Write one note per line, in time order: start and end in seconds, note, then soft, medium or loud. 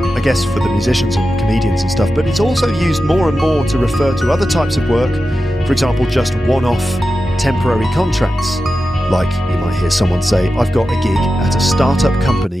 0.00 11.12 A#2 medium
0.00 2.26 F3 medium
0.00 0.31 A#3 medium
0.00 0.60 C#4 medium
0.00 2.22 C#4 medium
0.00 2.23 F4 medium
0.00 4.45 C#5 medium
0.00 0.61 C#6 medium
0.04 0.29 F#1 medium
0.04 1.14 F4 medium
0.31 0.56 F#1 medium
0.31 0.87 A#3 medium
0.59 0.84 F#1 medium
0.59 1.42 C#4 medium
0.59 1.18 A#5 medium
0.87 1.11 F#1 medium
0.87 1.70 A#3 soft
1.15 1.40 F#1 medium
1.15 2.26 F4 medium
1.15 1.95 G#5 medium
1.42 1.67 G#1 medium
1.42 1.98 C#4 medium
1.71 1.95 F#1 medium
1.71 2.53 A#3 medium
1.98 2.23 F1 medium
1.98 2.82 C#4 soft
2.26 2.51 F#1 medium
2.26 4.49 D#3 medium
2.26 11.11 D#4 medium
2.26 11.11 F#4 medium
2.26 3.37 F#4 medium
2.53 2.78 F#1 medium
2.53 3.09 A#3 medium
2.53 3.42 D#6 medium
2.82 3.06 F#1 medium
2.82 3.64 C#4 soft
3.09 3.34 F#1 medium
3.09 3.92 A#3 medium
3.37 3.62 F#1 medium
3.37 4.49 F#4 medium
3.37 3.96 C#6 medium
3.65 3.90 G#1 medium
3.65 4.19 C#4 medium
3.93 4.18 F#1 medium
3.93 4.76 A#3 medium
3.93 4.22 D#6 medium
4.21 4.46 F1 medium
4.21 5.04 C#4 soft
4.21 5.28 F#6 medium
4.48 4.74 F#1 medium
4.48 6.71 D#3 medium
4.48 5.60 F#4 medium
4.48 6.68 D#5 medium
4.76 5.01 F#1 loud
4.76 5.32 A#3 medium
5.04 5.29 F#1 medium
5.04 5.88 C#4 soft
5.32 5.56 F#1 medium
5.32 6.15 A#3 soft
5.60 5.84 F#1 medium
5.60 6.72 F#4 medium
5.87 6.12 G#1 medium
5.87 6.02 B3 medium
6.02 6.43 C#4 soft
6.16 6.40 F#1 medium
6.16 6.99 A#3 medium
6.43 6.68 F1 medium
6.43 6.77 C#4 soft
6.71 6.96 F#1 medium
6.71 8.93 F#3 medium
6.71 7.81 F#4 medium
6.71 11.11 D#5 medium
6.99 7.24 F#1 medium
6.99 7.53 A#3 medium
6.99 7.86 A#5 medium
7.26 7.52 F#1 medium
7.26 7.40 C#4 medium
7.40 8.09 D#4 soft
7.54 7.79 F#1 medium
7.54 8.37 A#3 soft
7.82 8.07 F#1 medium
7.82 8.94 F#4 medium
7.82 8.40 B5 medium
8.10 8.38 G#1 medium
8.10 8.65 D#4 medium
8.38 8.62 F#1 medium
8.38 9.21 A#3 medium
8.38 8.67 C#6 medium
8.65 8.90 F1 medium
8.65 9.48 D#4 soft
8.65 10.56 D#6 medium
8.94 9.18 F#1 medium
8.94 11.16 F#3 medium
8.94 10.04 F#4 medium
9.22 9.46 F#1 medium
9.22 9.77 A#3 medium
9.49 9.73 F#1 medium
9.49 10.31 D#4 soft
9.77 10.01 F#1 loud
9.77 10.60 A#3 soft
10.04 10.29 F#1 medium
10.04 11.72 F#4 medium
10.32 10.57 G#1 medium
10.32 10.87 D#4 medium
10.59 10.84 F#1 medium
10.59 11.44 A#3 medium
10.88 11.12 F1 medium
10.88 11.21 D#4 medium
10.88 11.17 B5 medium
11.13 11.40 F#1 loud
11.13 12.25 F#2 medium
11.13 12.26 C#3 medium
11.13 12.24 F#3 medium
11.13 12.46 F#3 medium
11.13 12.46 C#4 medium
11.13 12.46 F#4 medium
11.13 12.46 A#4 medium
11.13 12.46 F#5 medium
11.13 11.73 A#5 medium
11.18 12.25 A#3 medium
11.18 12.27 C#4 medium
11.18 12.28 F#4 medium
11.43 11.68 F#1 loud
11.43 11.98 A#3 medium
11.43 12.46 F#6 soft
11.71 11.95 F#1 medium
11.71 12.26 F#4 medium
11.71 12.28 D#6 medium
11.98 12.23 G#1 medium
11.98 12.46 A#3 medium
11.98 12.46 A#6 medium
12.25 12.46 F#1 loud
12.25 12.46 F#3 medium
12.25 12.46 A#3 medium
12.25 12.46 C#4 medium
12.25 12.46 F#4 medium
12.25 12.46 C#6 medium
12.29 12.46 F#4 medium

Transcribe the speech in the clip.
I guess, for the musicians and comedians and stuff, but it's also used more and more to refer to other types of work. For example, just one off temporary contracts. Like you might hear someone say, I've got a gig at a startup company